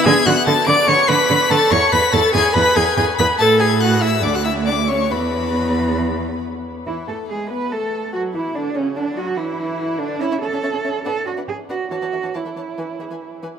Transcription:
<<
  \new Staff \with { instrumentName = "Violin" } { \time 4/4 \key a \major \tempo 4 = 142 gis'''8 fis'''8 a'''8 d''''8 cis''''8 b'''4 a'''8 | cis''''8 b'''8 a'''8 gis'''8 b'''8 gis'''8 gis'''8 b'''8 | a'''8 gis'''8 fis'''8 e'''8 d'''16 fis'''16 e'''8 d'''8 cis'''8 | b''2. r4 |
e'8 a'8 gis'8 b'8 a'4 fis'8 e'8 | d'8 cis'8 d'8 fis'8 e'4. d'8 | e''16 e''16 cis''16 e''16 e''16 cis''16 e''16 r16 fis''16 r16 d''16 fis''16 r8 fis''16 r16 | a''16 a''16 e''16 a''16 a''16 e''16 a''16 r16 gis''16 r16 e''16 gis''16 r8 gis''16 r16 | }
  \new Staff \with { instrumentName = "Violin" } { \time 4/4 \key a \major gis''8 fis''8 a''8 d'''8 cis'''8 b''4 a''8 | cis'''8 b''8 a''8 gis''8 b''8 gis''8 gis''8 b''8 | a''8 gis''8 fis''8 e''8 d''16 fis''16 e''8 d''8 cis''8 | b'2. r4 |
e'8 a'8 gis'8 b'8 a'4 fis'8 e'8 | d'8 cis'8 d'8 fis'8 e'4. d'8 | cis''16 cis''16 a'16 cis''16 cis''16 a'16 cis''16 r16 b'16 r16 a'16 b'16 r8 b'16 r16 | cis''16 cis''16 a'16 cis''16 cis''16 a'16 cis''16 r16 b'16 r16 gis'16 b'16 r8 b'16 r16 | }
  \new Staff \with { instrumentName = "Cello" } { \time 4/4 \key a \major d8 d8 d8 d8 d8 d8 d8 d8 | e,8 e,8 e,8 e,8 e,8 e,8 e,8 e,8 | a,2 d,2 | e,2.~ e,8 r8 |
e'8 a'8 gis'8 b'8 a'4 fis'8 e'8 | d'8 cis'8 d'8 fis'8 e'4. d'8 | e'8 a'4. a'8 fis'8 gis'8 fis'8 | fis'4 e'2~ e'8 r8 | }
  \new Staff \with { instrumentName = "Viola" } { \time 4/4 \key a \major gis'8 fis'8 a'8 d''8 cis''8 b'4 a'8 | cis''8 b'8 a'8 gis'8 b'8 gis'8 gis'8 b'8 | a'8 gis'8 fis'8 e'8 d'16 fis'16 e'8 d'8 cis'8 | b2. r4 |
e8 a8 gis8 b8 a4 fis8 e8 | d8 cis8 d8 fis8 e4. d8 | cis'16 cis'16 cis'16 cis'16 cis'16 cis'16 cis'16 r16 d'16 r16 d'16 d'16 r8 d'16 r16 | e16 e16 e16 e16 e16 e16 e16 r16 e16 r16 e16 e16 r8 e16 r16 | }
>>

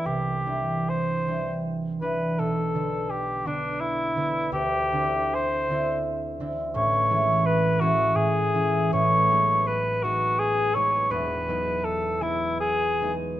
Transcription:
<<
  \new Staff \with { instrumentName = "Cor anglais" } { \time 3/4 \key d \mixolydian \tempo 4 = 82 g'4 c''4 r8 b'8 | a'4 g'8 d'8 e'4 | g'4 c''4 r4 | \key e \major cis''4 b'8 fis'8 gis'4 |
cis''4 b'8 fis'8 gis'8 cis''8 | b'4 a'8 e'8 gis'8 r8 | }
  \new Staff \with { instrumentName = "Harp" } { \clef bass \time 3/4 \key d \mixolydian <c, g d' e'>8 <e g d'>4 <e g d'>4 <e g d'>8 | b,,8 <d b d'>4 <d b d'>4 <d b d'>8 | d,8 <d c' d' e'>4 <d c' d' e'>4 <d c' d' e'>8 | \key e \major <a,, a,>8 <e gis cis' e'>4 <e gis cis' e'>8 a,8 <e gis cis' e'>8 |
<a,, a,>8 <fis gis b dis'>4 <fis gis b dis'>4 <fis gis b dis'>8 | <e,, e,>8 <fis gis b dis'>4 <fis gis b dis'>4 <fis gis b dis'>8 | }
>>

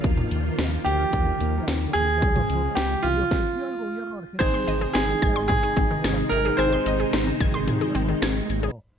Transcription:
<<
  \new Staff \with { instrumentName = "Grand piano" } { \time 4/4 \key aes \lydian \tempo 4 = 110 r4. g'2 aes'8~ | aes'4 g'8 f'2 r8 | c''4 aes'4 aes'4. bes'8 | c''2. r4 | }
  \new Staff \with { instrumentName = "Synth arpeggio sound" } { \time 4/4 \key aes \lydian r1 | r1 | aes'''16 c'''16 ees''16 aes'16 c'16 ees16 aes'''16 c'''16 r16 aes'16 c'16 ees16 aes'''16 r8 aes'16 | aes'''16 c'''16 ees''16 aes'16 c'16 ees16 aes'''16 c'''16 r16 aes'16 c'16 ees16 aes'''16 r8 aes'16 | }
  \new Staff \with { instrumentName = "Synth keys" } { \time 4/4 \key aes \lydian r1 | r1 | <c' ees' aes'>1 | <c' ees' aes'>1 | }
  \new Staff \with { instrumentName = "String machine" } { \clef bass \time 4/4 \key aes \lydian << { f'1~ | f'2 r2 | ees'1~ | ees'1 | } \\ { <ees f bes>1 | <des f aes>2 r2 | <c ees aes>1~ | <c ees aes>1 | } >> }
  \new Staff \with { instrumentName = "Analog synth bass" } { \clef bass \time 4/4 \key aes \lydian ees,8 ees,8 ees,8 d,8 ees,8 ees,8 ees,8 ees,8 | des,8 des,8 des,8 c,8 r2 | aes,,8 aes,,8 aes,,8 aes,,8. r16 aes,,8 aes,,8 aes,,8 | aes,,8 aes,,8 aes,,8 aes,,8. r16 aes,,8 aes,,8 aes,,8 | }
  \new DrumStaff \with { instrumentName = "Drums" } \drummode { \time 4/4 <hh bd>16 toml16 hh8 <hh sn>8 hh8 <hh bd>8 hh8 <hh sn>8 hh8 | <hh bd>16 toml16 hh8 <hh sn>8 hh8 <bd sn>4 r4 | <cymc hh bd>8 hh8 <hh sn>8 <hh bd>8 <hh bd toml>8 <hh bd>8 <hh sn>8 hh8 | hh8 hh8 <hh sn>8 <hh bd>8 <hh toml>8 hh8 <hh sn>8 hh8 | }
>>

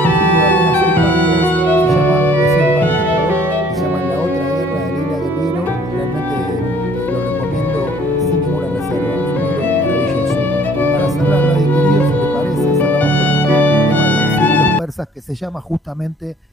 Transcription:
<<
  \new Staff \with { instrumentName = "Violin" } { \time 4/4 \key b \minor \tempo 4 = 130 a''4. g''8 fis''4. e''8 | d''4. e''8 fis''8 e''16 d''16 cis''8 e''8 | cis''2. r4 | g'8 fis'8 g'8. a'16 ais'8. b'16 cis''8. ais'16 |
cis''8. b'16 a'8. a'16 b'8. g'16 b'4 | cis''8 e''8 d''8 cis''8 d''8. e''16 d''8 cis''8 | b'8. a'16 b'8. cis''16 b'4 a'8 d''8 | \key d \major fis''4 d''4 fis''4 a''4 | }
  \new Staff \with { instrumentName = "Grand piano" } { \time 4/4 \key b \minor \tuplet 3/2 { e,8 g8 b'8 g'4 g'8 e,8 fis8 ais'8 fis'8 cis''8 fis'8 } | \tuplet 3/2 { d,8 fis8 b'8 fis'8 b'8 fis'8 e,8 g8 b'8 g'8 cis''8 g'8 } | \tuplet 3/2 { fis,8 fis8 b'8 fis'8 cis''8 fis'8 fis,8 fis8 ais'8 fis'8 cis''8 fis'8 } | b,,8 fis8 <d' fis'>8 fis,8 b,,8 fis8 <cis' fis'>8 fis,8 |
b,,8 fis8 <d' fis'>8 fis,8 fis8 fis,8 <d' fis'>8 fis8 | fis,8 ais8 <e' fis'>8 cis8 b,,8 b8 <d' fis'>8 fis,8 | d,8 b8 <d' fis'>8 d8 d,8 b8 <d' fis'>8 d8 | \key d \major d,8 a8 <d' fis'>8 a,8 a8 a,8 <d' fis'>8 a8 | }
  \new Staff \with { instrumentName = "Cello" } { \clef bass \time 4/4 \key b \minor g'4 fis'4 e'4 fis'4~ | fis'4 b'4 a'4 g'4 | fis'4 cis'4. d'8 e'8. fis'16 | b2 fis4 fis4 |
e4 d4 fis4 e8 d8 | e4 fis4 fis4 d4~ | d2 d4 fis4 | \key d \major fis4 b8 a8 fis8 e8 d8 fis8 | }
>>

